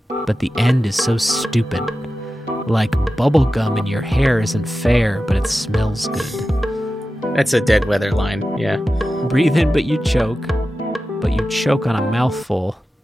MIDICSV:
0, 0, Header, 1, 5, 480
1, 0, Start_track
1, 0, Tempo, 594059
1, 81, Time_signature, 4, 2, 24, 8
1, 10043, End_track
2, 0, Start_track
2, 0, Title_t, "Soft synth lead"
2, 0, Program_c, 0, 80
2, 3919, Note_on_c, 0, 74, 107
2, 4008, Note_off_c, 0, 74, 0
2, 4160, Note_on_c, 0, 71, 76
2, 4248, Note_off_c, 0, 71, 0
2, 4286, Note_on_c, 0, 71, 73
2, 4365, Note_off_c, 0, 71, 0
2, 4640, Note_on_c, 0, 69, 81
2, 4728, Note_off_c, 0, 69, 0
2, 5119, Note_on_c, 0, 67, 79
2, 5207, Note_off_c, 0, 67, 0
2, 5361, Note_on_c, 0, 69, 82
2, 5706, Note_off_c, 0, 69, 0
2, 5840, Note_on_c, 0, 71, 118
2, 5929, Note_off_c, 0, 71, 0
2, 6080, Note_on_c, 0, 71, 78
2, 6169, Note_off_c, 0, 71, 0
2, 6209, Note_on_c, 0, 71, 75
2, 6286, Note_off_c, 0, 71, 0
2, 6559, Note_on_c, 0, 69, 77
2, 6648, Note_off_c, 0, 69, 0
2, 7042, Note_on_c, 0, 67, 78
2, 7129, Note_off_c, 0, 67, 0
2, 7282, Note_on_c, 0, 67, 82
2, 7627, Note_off_c, 0, 67, 0
2, 7761, Note_on_c, 0, 74, 101
2, 7849, Note_off_c, 0, 74, 0
2, 7999, Note_on_c, 0, 71, 80
2, 8088, Note_off_c, 0, 71, 0
2, 8128, Note_on_c, 0, 71, 77
2, 8206, Note_off_c, 0, 71, 0
2, 8481, Note_on_c, 0, 69, 83
2, 8569, Note_off_c, 0, 69, 0
2, 8961, Note_on_c, 0, 67, 76
2, 9049, Note_off_c, 0, 67, 0
2, 9202, Note_on_c, 0, 69, 82
2, 9547, Note_off_c, 0, 69, 0
2, 9680, Note_on_c, 0, 72, 110
2, 9768, Note_off_c, 0, 72, 0
2, 9921, Note_on_c, 0, 69, 83
2, 10009, Note_off_c, 0, 69, 0
2, 10043, End_track
3, 0, Start_track
3, 0, Title_t, "Ambient pad"
3, 0, Program_c, 1, 92
3, 81, Note_on_c, 1, 50, 74
3, 81, Note_on_c, 1, 57, 68
3, 83, Note_on_c, 1, 67, 67
3, 83, Note_on_c, 1, 71, 82
3, 1982, Note_off_c, 1, 50, 0
3, 1982, Note_off_c, 1, 57, 0
3, 1983, Note_off_c, 1, 67, 0
3, 2001, Note_on_c, 1, 52, 76
3, 2002, Note_on_c, 1, 59, 67
3, 2002, Note_on_c, 1, 67, 64
3, 3889, Note_off_c, 1, 71, 0
3, 3902, Note_off_c, 1, 52, 0
3, 3902, Note_off_c, 1, 59, 0
3, 3902, Note_off_c, 1, 67, 0
3, 3919, Note_on_c, 1, 59, 68
3, 3920, Note_on_c, 1, 50, 74
3, 3920, Note_on_c, 1, 67, 84
3, 3921, Note_on_c, 1, 57, 66
3, 5821, Note_off_c, 1, 50, 0
3, 5821, Note_off_c, 1, 59, 0
3, 5822, Note_off_c, 1, 57, 0
3, 5839, Note_on_c, 1, 52, 74
3, 5839, Note_on_c, 1, 55, 67
3, 5840, Note_on_c, 1, 59, 69
3, 7728, Note_off_c, 1, 67, 0
3, 7741, Note_off_c, 1, 55, 0
3, 7741, Note_off_c, 1, 59, 0
3, 7757, Note_on_c, 1, 69, 82
3, 7759, Note_on_c, 1, 57, 65
3, 7759, Note_on_c, 1, 59, 67
3, 9648, Note_off_c, 1, 52, 0
3, 9660, Note_off_c, 1, 69, 0
3, 9661, Note_off_c, 1, 59, 0
3, 9680, Note_on_c, 1, 60, 67
3, 9681, Note_on_c, 1, 50, 73
3, 9681, Note_on_c, 1, 65, 86
3, 10043, Note_off_c, 1, 50, 0
3, 10043, Note_off_c, 1, 57, 0
3, 10043, Note_off_c, 1, 60, 0
3, 10043, Note_off_c, 1, 65, 0
3, 10043, End_track
4, 0, Start_track
4, 0, Title_t, "Tonewheel organ"
4, 0, Program_c, 2, 16
4, 80, Note_on_c, 2, 59, 84
4, 82, Note_on_c, 2, 67, 76
4, 84, Note_on_c, 2, 69, 93
4, 199, Note_off_c, 2, 59, 0
4, 200, Note_off_c, 2, 67, 0
4, 201, Note_off_c, 2, 69, 0
4, 445, Note_on_c, 2, 59, 71
4, 448, Note_on_c, 2, 67, 64
4, 451, Note_on_c, 2, 69, 78
4, 552, Note_off_c, 2, 59, 0
4, 553, Note_off_c, 2, 67, 0
4, 555, Note_off_c, 2, 69, 0
4, 798, Note_on_c, 2, 59, 70
4, 801, Note_on_c, 2, 67, 63
4, 804, Note_on_c, 2, 69, 75
4, 918, Note_off_c, 2, 59, 0
4, 919, Note_off_c, 2, 67, 0
4, 921, Note_off_c, 2, 69, 0
4, 1039, Note_on_c, 2, 59, 91
4, 1041, Note_on_c, 2, 67, 81
4, 1044, Note_on_c, 2, 69, 98
4, 1158, Note_off_c, 2, 59, 0
4, 1159, Note_off_c, 2, 67, 0
4, 1161, Note_off_c, 2, 69, 0
4, 1407, Note_on_c, 2, 59, 76
4, 1409, Note_on_c, 2, 67, 68
4, 1412, Note_on_c, 2, 69, 85
4, 1513, Note_off_c, 2, 59, 0
4, 1513, Note_off_c, 2, 67, 0
4, 1515, Note_off_c, 2, 69, 0
4, 1997, Note_on_c, 2, 59, 89
4, 2001, Note_on_c, 2, 64, 80
4, 2003, Note_on_c, 2, 67, 98
4, 2118, Note_off_c, 2, 59, 0
4, 2119, Note_off_c, 2, 64, 0
4, 2120, Note_off_c, 2, 67, 0
4, 2368, Note_on_c, 2, 59, 72
4, 2369, Note_on_c, 2, 64, 65
4, 2372, Note_on_c, 2, 67, 82
4, 2473, Note_off_c, 2, 59, 0
4, 2474, Note_off_c, 2, 64, 0
4, 2475, Note_off_c, 2, 67, 0
4, 2719, Note_on_c, 2, 59, 71
4, 2722, Note_on_c, 2, 64, 65
4, 2725, Note_on_c, 2, 67, 77
4, 2839, Note_off_c, 2, 59, 0
4, 2840, Note_off_c, 2, 64, 0
4, 2841, Note_off_c, 2, 67, 0
4, 2959, Note_on_c, 2, 59, 94
4, 2961, Note_on_c, 2, 64, 83
4, 2964, Note_on_c, 2, 67, 103
4, 3078, Note_off_c, 2, 59, 0
4, 3079, Note_off_c, 2, 64, 0
4, 3081, Note_off_c, 2, 67, 0
4, 3327, Note_on_c, 2, 59, 72
4, 3330, Note_on_c, 2, 64, 65
4, 3334, Note_on_c, 2, 67, 83
4, 3433, Note_off_c, 2, 59, 0
4, 3434, Note_off_c, 2, 64, 0
4, 3436, Note_off_c, 2, 67, 0
4, 3919, Note_on_c, 2, 57, 85
4, 3922, Note_on_c, 2, 59, 80
4, 3924, Note_on_c, 2, 67, 99
4, 4038, Note_off_c, 2, 57, 0
4, 4040, Note_off_c, 2, 59, 0
4, 4041, Note_off_c, 2, 67, 0
4, 4286, Note_on_c, 2, 57, 73
4, 4289, Note_on_c, 2, 59, 65
4, 4290, Note_on_c, 2, 67, 82
4, 4392, Note_off_c, 2, 57, 0
4, 4393, Note_off_c, 2, 59, 0
4, 4394, Note_off_c, 2, 67, 0
4, 4639, Note_on_c, 2, 57, 66
4, 4641, Note_on_c, 2, 59, 67
4, 4642, Note_on_c, 2, 67, 78
4, 4758, Note_off_c, 2, 57, 0
4, 4759, Note_off_c, 2, 59, 0
4, 4760, Note_off_c, 2, 67, 0
4, 4878, Note_on_c, 2, 57, 94
4, 4881, Note_on_c, 2, 59, 84
4, 4883, Note_on_c, 2, 67, 102
4, 4998, Note_off_c, 2, 57, 0
4, 4999, Note_off_c, 2, 59, 0
4, 5001, Note_off_c, 2, 67, 0
4, 5245, Note_on_c, 2, 57, 71
4, 5247, Note_on_c, 2, 59, 67
4, 5251, Note_on_c, 2, 67, 83
4, 5352, Note_off_c, 2, 57, 0
4, 5353, Note_off_c, 2, 59, 0
4, 5354, Note_off_c, 2, 67, 0
4, 5837, Note_on_c, 2, 55, 91
4, 5840, Note_on_c, 2, 59, 81
4, 5842, Note_on_c, 2, 64, 92
4, 5957, Note_off_c, 2, 55, 0
4, 5959, Note_off_c, 2, 59, 0
4, 5960, Note_off_c, 2, 64, 0
4, 6204, Note_on_c, 2, 55, 74
4, 6206, Note_on_c, 2, 59, 67
4, 6208, Note_on_c, 2, 64, 84
4, 6311, Note_off_c, 2, 55, 0
4, 6312, Note_off_c, 2, 59, 0
4, 6313, Note_off_c, 2, 64, 0
4, 6555, Note_on_c, 2, 55, 69
4, 6558, Note_on_c, 2, 59, 67
4, 6561, Note_on_c, 2, 64, 76
4, 6677, Note_off_c, 2, 55, 0
4, 6678, Note_off_c, 2, 59, 0
4, 6679, Note_off_c, 2, 64, 0
4, 6799, Note_on_c, 2, 55, 90
4, 6801, Note_on_c, 2, 59, 84
4, 6803, Note_on_c, 2, 64, 104
4, 6918, Note_off_c, 2, 55, 0
4, 6919, Note_off_c, 2, 59, 0
4, 6920, Note_off_c, 2, 64, 0
4, 7165, Note_on_c, 2, 55, 73
4, 7167, Note_on_c, 2, 59, 71
4, 7170, Note_on_c, 2, 64, 82
4, 7492, Note_off_c, 2, 55, 0
4, 7493, Note_off_c, 2, 59, 0
4, 7495, Note_off_c, 2, 64, 0
4, 7519, Note_on_c, 2, 55, 72
4, 7522, Note_on_c, 2, 59, 62
4, 7525, Note_on_c, 2, 64, 78
4, 7742, Note_off_c, 2, 55, 0
4, 7743, Note_off_c, 2, 59, 0
4, 7745, Note_off_c, 2, 64, 0
4, 7762, Note_on_c, 2, 57, 88
4, 7763, Note_on_c, 2, 59, 81
4, 7767, Note_on_c, 2, 64, 96
4, 7880, Note_off_c, 2, 57, 0
4, 7881, Note_off_c, 2, 59, 0
4, 7882, Note_off_c, 2, 64, 0
4, 8126, Note_on_c, 2, 57, 76
4, 8128, Note_on_c, 2, 59, 69
4, 8132, Note_on_c, 2, 64, 81
4, 8232, Note_off_c, 2, 57, 0
4, 8233, Note_off_c, 2, 59, 0
4, 8235, Note_off_c, 2, 64, 0
4, 8478, Note_on_c, 2, 57, 72
4, 8480, Note_on_c, 2, 59, 63
4, 8483, Note_on_c, 2, 64, 78
4, 8598, Note_off_c, 2, 57, 0
4, 8599, Note_off_c, 2, 59, 0
4, 8600, Note_off_c, 2, 64, 0
4, 8719, Note_on_c, 2, 57, 93
4, 8722, Note_on_c, 2, 59, 87
4, 8724, Note_on_c, 2, 64, 102
4, 8839, Note_off_c, 2, 57, 0
4, 8840, Note_off_c, 2, 59, 0
4, 8841, Note_off_c, 2, 64, 0
4, 9086, Note_on_c, 2, 57, 73
4, 9088, Note_on_c, 2, 59, 69
4, 9090, Note_on_c, 2, 64, 81
4, 9192, Note_off_c, 2, 57, 0
4, 9193, Note_off_c, 2, 59, 0
4, 9194, Note_off_c, 2, 64, 0
4, 9678, Note_on_c, 2, 60, 88
4, 9680, Note_on_c, 2, 62, 78
4, 9682, Note_on_c, 2, 65, 98
4, 9798, Note_off_c, 2, 60, 0
4, 9799, Note_off_c, 2, 62, 0
4, 9800, Note_off_c, 2, 65, 0
4, 10043, End_track
5, 0, Start_track
5, 0, Title_t, "Drums"
5, 559, Note_on_c, 9, 37, 78
5, 640, Note_off_c, 9, 37, 0
5, 798, Note_on_c, 9, 37, 98
5, 879, Note_off_c, 9, 37, 0
5, 1168, Note_on_c, 9, 37, 82
5, 1248, Note_off_c, 9, 37, 0
5, 1520, Note_on_c, 9, 37, 85
5, 1600, Note_off_c, 9, 37, 0
5, 2367, Note_on_c, 9, 36, 90
5, 2448, Note_off_c, 9, 36, 0
5, 2480, Note_on_c, 9, 37, 84
5, 2561, Note_off_c, 9, 37, 0
5, 2720, Note_on_c, 9, 36, 86
5, 2801, Note_off_c, 9, 36, 0
5, 3327, Note_on_c, 9, 36, 80
5, 3408, Note_off_c, 9, 36, 0
5, 3439, Note_on_c, 9, 37, 90
5, 3520, Note_off_c, 9, 37, 0
5, 3921, Note_on_c, 9, 36, 100
5, 4001, Note_off_c, 9, 36, 0
5, 4287, Note_on_c, 9, 36, 93
5, 4368, Note_off_c, 9, 36, 0
5, 4401, Note_on_c, 9, 37, 84
5, 4482, Note_off_c, 9, 37, 0
5, 4639, Note_on_c, 9, 36, 85
5, 4640, Note_on_c, 9, 37, 98
5, 4720, Note_off_c, 9, 36, 0
5, 4721, Note_off_c, 9, 37, 0
5, 5009, Note_on_c, 9, 37, 85
5, 5089, Note_off_c, 9, 37, 0
5, 5246, Note_on_c, 9, 36, 85
5, 5327, Note_off_c, 9, 36, 0
5, 5359, Note_on_c, 9, 37, 87
5, 5440, Note_off_c, 9, 37, 0
5, 6206, Note_on_c, 9, 36, 93
5, 6287, Note_off_c, 9, 36, 0
5, 6320, Note_on_c, 9, 37, 83
5, 6401, Note_off_c, 9, 37, 0
5, 6559, Note_on_c, 9, 36, 83
5, 6640, Note_off_c, 9, 36, 0
5, 7166, Note_on_c, 9, 36, 80
5, 7247, Note_off_c, 9, 36, 0
5, 7279, Note_on_c, 9, 37, 93
5, 7360, Note_off_c, 9, 37, 0
5, 7760, Note_on_c, 9, 36, 99
5, 7841, Note_off_c, 9, 36, 0
5, 8126, Note_on_c, 9, 36, 89
5, 8207, Note_off_c, 9, 36, 0
5, 8240, Note_on_c, 9, 37, 83
5, 8320, Note_off_c, 9, 37, 0
5, 8479, Note_on_c, 9, 36, 86
5, 8479, Note_on_c, 9, 37, 94
5, 8560, Note_off_c, 9, 36, 0
5, 8560, Note_off_c, 9, 37, 0
5, 8849, Note_on_c, 9, 37, 85
5, 8930, Note_off_c, 9, 37, 0
5, 9087, Note_on_c, 9, 36, 86
5, 9167, Note_off_c, 9, 36, 0
5, 9200, Note_on_c, 9, 37, 88
5, 9281, Note_off_c, 9, 37, 0
5, 10043, End_track
0, 0, End_of_file